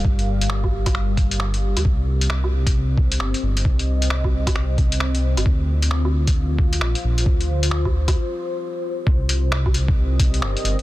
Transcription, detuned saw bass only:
X:1
M:4/4
L:1/16
Q:"Swing 16ths" 1/4=133
K:Cm
V:1 name="Detuned saw bass" clef=bass
G,,,6 G,,,4 G,,,4- G,,, D,, | C,,6 C,,6 G,,, z G,,,2 | C,,6 C,,4 C,,4- C,, G,,, | D,,6 D,,6 B,,, z B,,,2 |
D,,6 D,,2 z8 | C,,6 C,,6 G,,, z G,,,2 |]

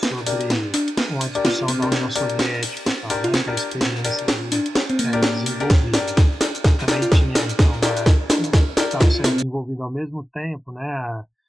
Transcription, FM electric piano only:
X:1
M:4/4
L:1/16
Q:"Swing 16ths" 1/4=127
K:Gm
V:1 name="FM electric piano"
z6 D z4 z F F C2- | C z8 z2 F z4 | z6 D z2 C B,6 | z8 z3 F z4 |
z6 D z4 z F F C2 |]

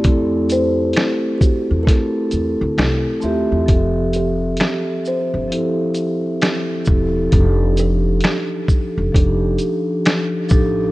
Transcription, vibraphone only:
X:1
M:4/4
L:1/8
Q:"Swing 16ths" 1/4=66
K:F
V:1 name="Vibraphone"
[A,CEA]3 z [A,CEA]2 z [A,CGe] | [F,CGAe]3 z [F,CEGA]2 z [F,CEGA] | [F,D_EGA]3 z [F,DEGA]2 z [F,DEGA] |]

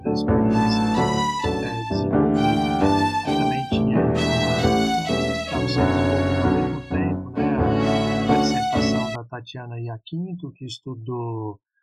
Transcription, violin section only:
X:1
M:4/4
L:1/8
Q:1/4=131
K:D
V:1 name="Violin section"
z2 a2 b2 a2 | z2 g2 a2 g2 | z2 e2 f2 e2 | c6 z2 |
z2 e2 f2 e2 |]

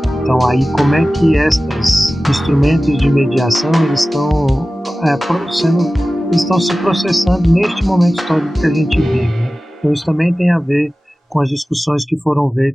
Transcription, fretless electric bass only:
X:1
M:4/4
L:1/16
Q:"Swing 16ths" 1/4=81
K:Fdor
V:1 name="Fretless electric bass" clef=bass
F,,,2 z F,,,2 z F,,, E,,3 A,,, F,,,2 E,, C,, z | z16 | z16 | F,,,2 z12 z2 |]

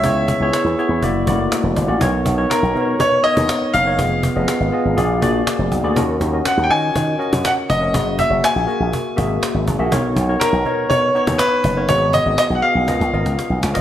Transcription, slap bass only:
X:1
M:4/4
L:1/16
Q:1/4=121
K:F#
V:1 name="Slap bass" clef=bass
C,,3 C,, z =E,, z E,, F,,,2 F,,,2 z =E,,, =G,,, =A,,, | B,,,2 B,,,2 z B,,, B,,2 B,,2 z D,, z2 F,,,2 | =F,,,3 F,,, z _A,,, z A,,, ^A,,,2 A,,,2 z E,,, B,,, =D,, | D,,2 D,,2 z D,, D,2 D,2 z F,, z2 E,,,2 |
F,,,3 F,,, z A,,, z A,,, z2 G,,,2 z G,,, G,,, A,,, | B,,,2 B,,,2 z B,,, B,,2 B,,2 z D,, z2 F,,,2 | G,,,3 G,,, z B,,, z B,,, C,, C,, G,,, C,, z B,,, C,, E,,, |]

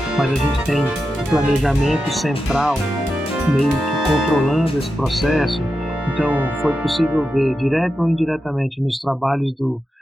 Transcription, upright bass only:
X:1
M:4/4
L:1/8
Q:"Swing" 1/4=181
K:Bb
V:1 name="Upright bass" clef=bass
(3D,, B,,, A,,, C,,2 B,,,2 A,,,2 | F,,,2 _A,,,2 B,,,2 ^C,,2 | E,, z G,,2 F,,2 E,,2 | F,,2 D,,2 C,,2 A,,,2 |
B,,,8- | B,,,8 |]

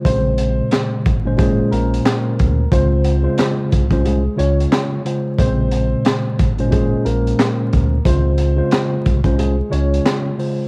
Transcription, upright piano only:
X:1
M:4/4
L:1/16
Q:"Swing 16ths" 1/4=90
K:Bbm
V:1 name="Upright piano"
[Cc]4- [Cc] z3 [A,A]2 [B,B]6 | [Cc]4- [Cc] z3 [A,A]2 [Dd]3 z3 | [Cc]4- [Cc] z3 [A,A]2 [B,B]6 | [Cc]4- [Cc] z3 [A,A]2 [Dd]3 z3 |]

